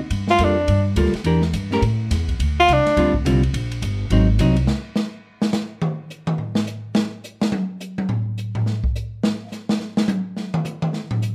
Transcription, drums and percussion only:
0.10 kick soft
0.10 ride medium
0.28 snare medium
0.38 kick soft
0.38 hi-hat pedal medium
0.38 ride medium
0.68 kick soft
0.68 ride medium
0.96 kick soft
0.96 hi-hat pedal medium
0.96 ride medium
1.05 snare soft
1.13 snare soft
1.13 ride soft
1.24 kick soft
1.24 ride medium
1.42 snare soft
1.53 kick soft
1.53 hi-hat pedal medium
1.53 ride medium
1.71 snare soft
1.82 kick soft
1.82 ride medium
2.11 kick soft
2.11 snare soft
2.11 hi-hat pedal medium
2.11 ride medium
2.28 kick medium
2.28 ride soft
2.39 kick soft
2.39 ride medium
2.68 kick soft
2.68 hi-hat pedal medium
2.68 ride medium
2.86 snare soft
2.86 ride soft
2.97 kick soft
2.97 ride medium
3.14 kick medium
3.26 hi-hat pedal medium
3.26 ride medium
3.43 ride soft
3.54 kick soft
3.54 ride medium
3.72 ride medium
3.82 kick soft
3.82 hi-hat pedal medium
3.82 ride medium
4.10 kick soft
4.10 ride medium
4.39 kick soft
4.39 hi-hat pedal medium
4.39 ride medium
4.56 ride soft
4.67 snare medium
4.96 snare medium
4.96 hi-hat pedal medium
5.42 snare loud
5.53 snare medium
5.53 hi-hat pedal medium
5.82 mid tom medium
6.10 hi-hat pedal medium
6.27 mid tom medium
6.38 floor tom medium
6.55 snare medium
6.67 hi-hat pedal medium
6.95 snare medium
7.24 hi-hat pedal medium
7.42 snare medium
7.52 high tom medium
7.80 hi-hat pedal medium
7.98 high tom medium
8.09 floor tom medium
8.38 hi-hat pedal soft
8.55 floor tom medium
8.66 snare soft
8.84 kick medium
8.95 hi-hat pedal medium
9.23 snare loud
9.52 snare soft
9.52 hi-hat pedal soft
9.69 snare medium
9.80 snare soft
9.97 snare medium
10.08 hi-hat pedal medium
10.08 high tom loud
10.37 snare soft
10.54 mid tom medium
10.65 hi-hat pedal medium
10.65 mid tom medium
10.82 mid tom medium
10.93 snare soft
11.11 floor tom loud
11.22 hi-hat pedal medium

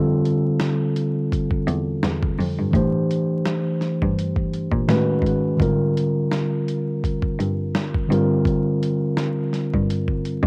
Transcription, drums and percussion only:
0.25 closed hi-hat medium
0.60 snare loud
0.60 closed hi-hat medium
0.96 closed hi-hat medium
1.32 kick medium
1.32 closed hi-hat medium
1.51 kick medium
1.68 closed hi-hat medium
2.03 snare loud
2.03 closed hi-hat medium
2.23 kick loud
2.40 open hi-hat soft
2.73 kick loud
2.73 closed hi-hat medium
3.11 closed hi-hat medium
3.46 snare loud
3.46 closed hi-hat medium
3.81 snare soft
3.81 closed hi-hat medium
4.02 kick medium
4.19 closed hi-hat medium
4.36 kick medium
4.54 closed hi-hat medium
4.72 kick medium
4.89 snare loud
4.89 closed hi-hat medium
5.22 kick medium
5.26 closed hi-hat medium
5.60 kick loud
5.60 closed hi-hat medium
5.97 closed hi-hat medium
6.31 snare loud
6.31 closed hi-hat medium
6.68 closed hi-hat medium
7.04 kick medium
7.04 closed hi-hat medium
7.22 kick medium
7.40 closed hi-hat medium
7.75 snare loud
7.75 closed hi-hat medium
7.94 kick loud
8.12 closed hi-hat medium
8.45 kick loud
8.45 closed hi-hat medium
8.83 closed hi-hat medium
9.17 snare loud
9.17 closed hi-hat medium
9.53 snare soft
9.53 closed hi-hat medium
9.74 kick medium
9.90 closed hi-hat medium
10.08 kick medium
10.25 closed hi-hat medium
10.43 kick medium

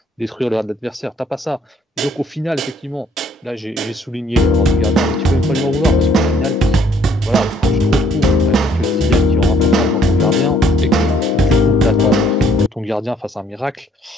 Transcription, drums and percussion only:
1.98 closed hi-hat medium
2.58 closed hi-hat soft
3.17 closed hi-hat soft
3.77 closed hi-hat soft
4.36 kick medium
4.36 closed hi-hat medium
4.54 closed hi-hat soft
4.66 kick medium
4.66 closed hi-hat medium
4.84 closed hi-hat medium
4.96 snare medium
5.25 kick medium
5.25 closed hi-hat medium
5.43 closed hi-hat soft
5.55 closed hi-hat medium
5.73 closed hi-hat soft
5.84 kick medium
5.84 closed hi-hat medium
6.01 closed hi-hat soft
6.15 snare medium
6.44 closed hi-hat medium
6.61 kick medium
6.61 closed hi-hat medium
6.74 kick medium
6.74 closed hi-hat medium
6.92 closed hi-hat soft
7.04 kick medium
7.04 closed hi-hat medium
7.22 closed hi-hat soft
7.34 snare medium
7.51 closed hi-hat soft
7.63 kick medium
7.63 closed hi-hat medium
7.80 closed hi-hat soft
7.93 kick medium
7.93 closed hi-hat medium
8.11 closed hi-hat soft
8.22 kick medium
8.22 snare soft
8.22 closed hi-hat medium
8.40 closed hi-hat soft
8.54 snare medium
8.70 closed hi-hat soft
8.83 closed hi-hat medium
9.01 closed hi-hat medium
9.12 kick loud
9.12 closed hi-hat medium
9.43 kick medium
9.43 closed hi-hat medium
9.61 closed hi-hat soft
9.73 snare medium
10.02 kick medium
10.02 closed hi-hat medium
10.20 closed hi-hat soft
10.32 closed hi-hat medium
10.62 kick medium
10.62 closed hi-hat medium
10.78 closed hi-hat soft
10.92 snare medium
11.09 closed hi-hat soft
11.22 closed hi-hat medium
11.39 kick medium
11.39 closed hi-hat medium
11.51 kick medium
11.51 closed hi-hat medium
11.81 kick medium
11.81 closed hi-hat medium
11.99 closed hi-hat soft
12.12 snare medium
12.41 kick medium
12.41 closed hi-hat medium
12.59 closed hi-hat soft

